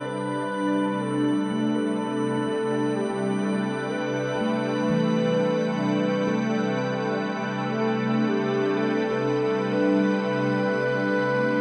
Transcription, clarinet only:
\new Staff \with { instrumentName = "Clarinet" } { \time 4/4 \key c \major \tempo 4 = 62 b'4 a'8. b'16 a'4 g'8 a'8 | b'2. r4 | a'8 g'8 a'4 b'2 | }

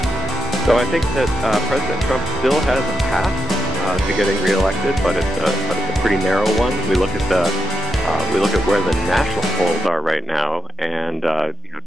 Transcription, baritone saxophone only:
\new Staff \with { instrumentName = "Baritone saxophone" } { \clef bass \time 4/4 \key g \major \tempo 4 = 122 c,8 c,8 c,8 g,8 c,8 c,8 c,8 c,8 | c,8 c,8 c,8 c,8 c,8 c,8 c,8 fis,8 | g,8 g,8 g,8 d,8 g,8 g,8 g,8 g,8 | g,8 r8 g,8 g,8 g,8 g,8 g,8 g8 |
a,8 a,8 a,8 e,8 a,8 a,8 a,8 a,8 | }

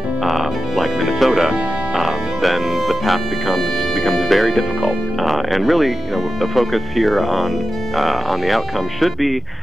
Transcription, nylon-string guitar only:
\new Staff \with { instrumentName = "Nylon-string guitar" } { \time 6/8 \key d \dorian \tempo 4. = 39 c8 b8 e'8 <g b e'>4. | d,8 c'8 f'8 <a c'>8 c'4 | d,4 <a d' f'>4. d'8 | }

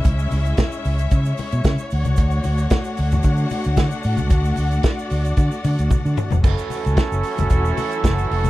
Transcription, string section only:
\new Staff \with { instrumentName = "String section" } { \time 4/4 \key fis \minor \tempo 4 = 113 << { <gis cis' e' e''>2.~ <gis cis' e' e''>8 <a d' fis' fis''>8~ | <a d' fis' fis''>1~ | <a d' fis' fis''>1 | <e fis a fis'>1 | } \\ { cis''1~ | cis''2.~ cis''8 d''8~ | d''1 | cis'1 | } >> }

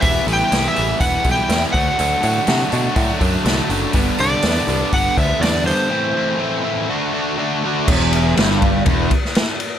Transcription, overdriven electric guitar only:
\new Staff \with { instrumentName = "Overdriven electric guitar" } { \time 4/4 \key e \minor \tempo 4 = 122 <e g b e'>8 <e g b e'>8 <e g b e'>8 <e g b e'>8 <e g b e'>8 <e g b e'>8 <e g b e'>8 <d fis a d'>8 | <d fis a d'>8 <d fis a d'>8 <d fis a d'>8 <d fis a d'>8 <d fis a d'>8 <d fis a d'>8 <d fis a d'>8 <d fis a d'>8 | <g, d g b d'>8 <g, d g b d'>8 <g, d g b d'>8 <g, d g b d'>8 <g, d g b d'>8 <g, d g b d'>8 <g, d g b d'>8 <g, d g b d'>8 | <a, e a c' e'>8 <a, e a c' e'>8 <a, e a c' e'>8 <a, e a c' e'>8 <d a d' fis'>8 <d a d' fis'>8 <d a d' fis'>8 <d a d' fis'>8 |
e,4 g,4 e,8 r4. | }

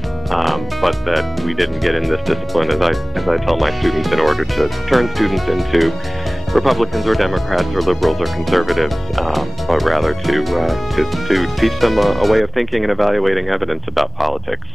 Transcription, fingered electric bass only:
\new Staff \with { instrumentName = "Fingered electric bass" } { \clef bass \time 4/4 \key b \major \tempo 4 = 135 dis,4. b,,8 ais,,8 dis,4 ais,,8 | fis,,4. gis,,8 fis,,8 cis,8 gis,,8 ais,,8 | b,,8 fis,,8. r16 gis,,16 ais,,16 cis,8 b,,8. r16 fis,,16 eis,,16 | fis,,8 cis,8. r16 dis,16 e,8. fis,8. r16 e,16 dis,,16 |
e,,8 b,,8 cis,8. dis,16 fis,8 e,8. r16 b,,16 eis,,16 | fis,,8 cis,8. r16 dis,16 e,16 gis,8 fis,8. r16 cis,16 ais,,16 | b,,8 fis,,8. r16 gis,,16 ais,,16 cis,8 b,,4 fis,,8 | }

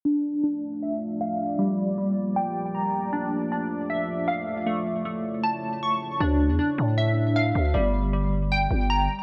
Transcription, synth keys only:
\new Staff \with { instrumentName = "Synth keys" } { \time 4/4 \key d \minor \tempo 4 = 156 d'4 d'4 e''4 f''4 | g4 g4 g''4 bes''4 | d'4 d'4 e''4 f''4 | a4 a4 a''4 cis'''4 |
d'4 d'4 e''4 f''4 | g4 g4 g''4 bes''4 | }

